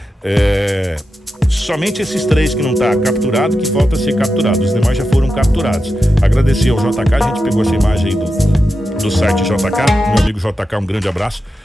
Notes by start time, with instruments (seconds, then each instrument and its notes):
0.37 ambient pad G#3, kick, shaker
0.54 shaker
0.66 ambient pad F#4, shaker
0.73 ambient pad B4
0.84 shaker
0.98 ambient pad D#5, shaker
1.14 shaker
1.27 shaker
1.42 kick, shaker
1.57 shaker
1.73 shaker
1.86 shaker
2.02 shaker
2.16 shaker
2.31 kick, shaker
2.46 shaker
2.62 shaker
2.76 shaker
2.92 shaker
3.06 shaker
3.21 shaker
3.35 shaker
3.51 ambient pad E5, shaker
3.65 shaker
3.80 kick, shaker
3.94 shaker
4.10 shaker
4.24 shaker
4.40 shaker
4.54 shaker
4.70 shaker
4.83 kick, shaker
5.00 shaker
5.13 kick, shaker
5.28 ambient pad E4, tabla na, shaker
5.42 analog synth bass G#1, tabla ge, shaker
5.59 tabla tin, shaker
5.73 shaker
5.89 ambient pad D#5, shaker
6.02 analog synth bass G#1, shaker
6.17 kick, shaker
6.32 shaker
6.48 shaker
6.61 analog synth bass B1, shaker
6.77 tabla na, shaker
6.92 shaker
7.06 kick, shaker
7.20 tabla na, tabla tin, shaker
7.38 shaker
7.51 ambient pad G3, shaker
7.62 ambient pad A#4
7.66 tabla na, tabla ge, shaker
7.79 analog synth bass G#1, ambient pad C#4, tabla ge, shaker
7.96 tabla tin, shaker
8.10 shaker
8.26 shaker
8.39 analog synth bass G#1, tabla tin, shaker
8.55 kick, shaker
8.70 shaker
8.85 shaker
9.00 shaker
9.15 tabla tin, tabla ge, shaker
9.28 tabla na, shaker
9.45 shaker
9.59 shaker
9.73 tabla na, shaker
9.87 oud G#3, kick, shaker
10.04 shaker
10.17 analog synth bass G#1, oud D#4, tabla ge, shaker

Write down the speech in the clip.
Eh, somente esses três que não está capturado, que falta ser capturado, os demais já foram capturados. Agradecer ao JK, a gente pegou essa imagem aí do, do site JK, meu amigo JK, um grande abraço,